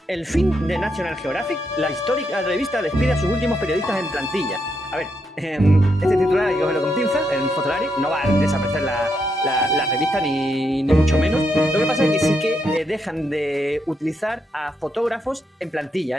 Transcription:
0.31 D2 D6 G#6
0.75 A5
1.20 D5
2.95 D2 E5
3.84 A5 C#6
5.59 G1 G2 B5 F6
6.04 F#4 F#5
6.47 C#5
8.24 G1 G2 D5
9.14 G5
9.61 G5
10.89 D#2 D#3 D#5
11.12 D#3
11.33 D#3
11.55 D#3
11.78 D#3
12.00 D#3
12.22 D#3
12.66 D#3 A#5

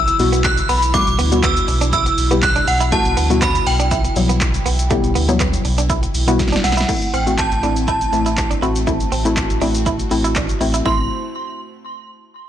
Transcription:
Already playing: B1 B2 E3 E4 E6
0.08 muted clean electric guitar stroke, closed hi-hat, shaker
0.19 B1 B2 G3 B3 E4 F#4, open hi-hat, shaker
0.33 B3, closed hi-hat, shaker
0.44 F#6, kick, clap, closed hi-hat, shaker
0.58 closed hi-hat, shaker
0.69 B1 B3 B5, open hi-hat, shaker
0.82 closed hi-hat, shaker
0.94 B2 G3 A3 B3 E4 F#4 D6, kick, closed hi-hat, shaker
1.07 B1, closed hi-hat, shaker
1.19 D2 B3, open hi-hat, shaker
1.32 B2 G3 B3 E4 F#4, muted clean electric guitar stroke, closed hi-hat, shaker
1.43 B3 E6, kick, clap, closed hi-hat, shaker
1.57 closed hi-hat, shaker
1.68 B1, muted clean electric guitar stroke, open hi-hat, shaker
1.81 D4, closed hi-hat, shaker
1.93 E4 E6, kick, closed hi-hat, shaker
2.06 muted clean electric guitar stroke, closed hi-hat, shaker
2.18 B1, open hi-hat, shaker
2.31 B2 G3 B3 E4 G4, closed hi-hat, shaker
2.42 F#6, kick, clap, closed hi-hat, shaker
2.56 D4, closed hi-hat, shaker
2.67 B1 F#5, muted clean electric guitar stroke, open hi-hat, shaker
2.80 E4, closed hi-hat, shaker
2.92 B2 G3 A3 B3 E4 F#4 A5, kick, closed hi-hat, shaker
3.05 B1, closed hi-hat, shaker
3.17 D2 B3, open hi-hat, shaker
3.30 B2 G3 B3 E4 F#4, muted clean electric guitar stroke, closed hi-hat, shaker
3.42 B3 B5, kick, clap, closed hi-hat, shaker
3.55 closed hi-hat, shaker
3.66 B1 G5, muted clean electric guitar stroke, open hi-hat, shaker
3.80 D4, closed hi-hat, shaker
3.91 E4, kick, closed hi-hat, shaker
4.05 muted clean electric guitar stroke, closed hi-hat, shaker
4.16 B1 B2 F#3 G3 B3 E4, open hi-hat, shaker
4.29 B3, closed hi-hat, shaker
4.41 kick, clap, closed hi-hat, shaker
4.54 closed hi-hat, shaker
4.66 B1 B3, open hi-hat, shaker
4.79 closed hi-hat, shaker
4.90 B2 G3 A3 B3 E4 G4, kick, closed hi-hat, shaker
5.04 B1, closed hi-hat, shaker
5.15 D2 B3, open hi-hat, shaker
5.28 B2 F#3 G3 B3 E4, muted clean electric guitar stroke, closed hi-hat, shaker
5.40 B3, kick, clap, closed hi-hat, shaker
5.54 closed hi-hat, shaker
5.65 B1, muted clean electric guitar stroke, open hi-hat, shaker
5.78 D4, closed hi-hat, shaker
5.90 E4, kick, closed hi-hat, shaker
6.03 muted clean electric guitar stroke, closed hi-hat, shaker
6.15 B1, open hi-hat, shaker
6.27 B2 G3 B3 E4 F#4, closed hi-hat, shaker
6.39 kick, snare, closed hi-hat, shaker
6.48 snare
6.52 D4, snare, closed hi-hat, shaker
6.64 B1 F#5, muted clean electric guitar stroke, snare, open hi-hat, shaker
6.72 snare
6.77 E4, snare, closed hi-hat, shaker
6.89 A3 C4 E4, kick, closed hi-hat, crash, shaker
7.02 closed hi-hat, shaker
7.14 A1 C4 G5, shaker
7.27 A3 C4 F#4, muted clean electric guitar stroke, closed hi-hat, shaker
7.38 A5, kick, clap, closed hi-hat, shaker
7.51 A1, closed hi-hat, shaker
7.63 A1 A3 C4 D4 E4, shaker
7.76 closed hi-hat, shaker
7.88 E4 A5, kick, closed hi-hat, shaker
8.01 closed hi-hat, shaker
8.13 A1 A3 C4 E4, muted clean electric guitar stroke, shaker
8.26 E4, closed hi-hat, shaker
8.37 muted clean electric guitar stroke, kick, clap, closed hi-hat, shaker
8.51 D4, closed hi-hat, shaker
8.62 A1 A3 C4 E4 F#4, shaker
8.76 closed hi-hat, shaker
8.87 A3 C4 E4 F#4, kick, closed hi-hat, shaker
9.00 closed hi-hat, shaker
9.12 A1 C4, open hi-hat, shaker
9.25 A3 C4 E4, muted clean electric guitar stroke, closed hi-hat, shaker
9.37 kick, clap, closed hi-hat, shaker
9.50 A1, closed hi-hat, shaker
9.61 A1 A3 C4 D4 E4, open hi-hat, shaker
9.75 closed hi-hat, shaker
9.86 E4, kick, closed hi-hat, shaker
9.99 closed hi-hat, shaker
10.11 A1 A3 C4 E4, muted clean electric guitar stroke, open hi-hat, shaker
10.24 E4, closed hi-hat, shaker
10.36 D4, kick, clap, closed hi-hat, shaker
10.49 closed hi-hat, shaker
10.61 A1 A3 C4 E4, muted clean electric guitar stroke, open hi-hat, shaker
10.74 E4, closed hi-hat, shaker
10.86 A1 A3 C4 E4 C5 C6, kick

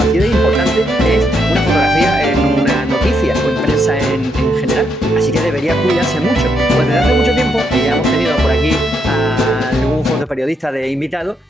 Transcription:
0.00 D2
0.20 kick, crash
0.32 D2 D3 A3 C4 F#4 A4 C5, brush sweep, kick, snare
0.53 C4 E5
0.65 D3 A3 C4 F#4 A4, kick, snare, hi-hat pedal
0.87 B3 D5, snare
0.99 B1 D3 A3 C4 D4 E4 F#4 A4 E5, brush sweep, kick, snare
1.22 B3 D5
1.32 A1 D3 A3 C4 F#4 A4 E5, kick, snare, hi-hat pedal
1.37 C4
1.54 A3 B3 D4 F4 G4 F#5, snare
1.58 D4
1.66 G1 D3 F3 B3 D4 G4 G5, brush sweep, kick, snare
2.00 D3 F3 B3 D4 G4, kick, snare, hi-hat pedal
2.21 A3 B3 D4 F4 G4 F5, snare
2.33 D2 D3 F3 B3 D4 G4 F5, brush sweep, kick, snare
2.57 D4 F5
2.67 D3 F3 B3 D4 G4 E5, kick, snare, hi-hat pedal
2.88 B3 D5, snare
3.01 D2 D3 A3 C4 F#4 A4 C5, brush sweep, kick, snare
3.34 D3 A3 C4 F#4 A4, kick, snare, hi-hat pedal
3.55 A3 C4 D4 E4 F#4, snare
3.67 A1 D3 A3 C4 F#4 A4, brush sweep, kick, snare
3.99 D3 A3 C4 F#4 A4, kick, snare, hi-hat pedal
4.23 snare
4.33 D2 D3 A3 C4 F#4 A4, brush sweep, kick, snare
4.68 D3 A3 C4 F#4 A4, kick, snare, hi-hat pedal
4.89 snare
5.01 A1 D3 A3 C4 D4 E4 F#4 A4, brush sweep, kick, snare
5.35 D3 A3 C4 F#4 A4, kick, snare, hi-hat pedal
5.56 snare
5.67 G1 D3 F3 G3 B3 D4 G4 B4, brush sweep, kick, snare
5.89 B3 E5
6.02 D3 F3 B3 D4 G4, kick, snare, hi-hat pedal
6.23 B3 D5
6.35 B1 D3 F3 B3 D4 G4 E5, brush sweep, kick, snare
6.56 B3 D5
6.69 C2 D3 F3 A3 B3 D4 F4 G4, kick, snare, hi-hat pedal
6.90 D4 F5
7.02 D2 D3 A3 C4 D4 F#4 A4 F#5, brush sweep, kick, snare
7.37 D3 A3 C4 F#4 A4, kick, snare, hi-hat pedal
7.58 B3 D5, snare
7.70 A1 D3 A3 C4 F#4 A4 E5, brush sweep, kick, snare
7.91 A3 C4 D4 E4 F#4 F#5
8.03 D3 A3 C4 F#4 A4 E5, kick, snare, hi-hat pedal
8.25 B3 D5, snare
8.37 D2 D3 A3 C4 F#4 A4 E5, brush sweep, kick, snare
8.70 D3 A3 C4 F#4 A4, kick, snare, hi-hat pedal
8.92 snare
9.04 A1 D3 A3 C4 D4 E4 F#4 A4, brush sweep, kick, snare
9.37 D3 A3 C4 F#4 A4, kick, snare, hi-hat pedal
9.60 snare
9.71 B1 B2 F#3 A3 D#4 F#4, brush sweep, kick, snare
10.04 B2 F#3 A3 B3 C4 D#4 F#4, kick, snare, hi-hat pedal

